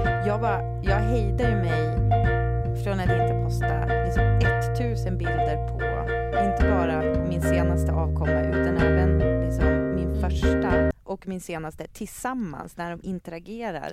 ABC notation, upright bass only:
X:1
M:4/4
L:1/16
Q:1/4=110
K:Bbmix
V:1 name="Upright bass" clef=bass
B,,,6 B,,,4 B,,,4 A,,,2 | B,,,3 B,,,3 B,,,8 A,,,2 | B,,,16 | E,,4 E,,12 |
E,,3 B,,,3 D,,6 E,,2 E,,2 |]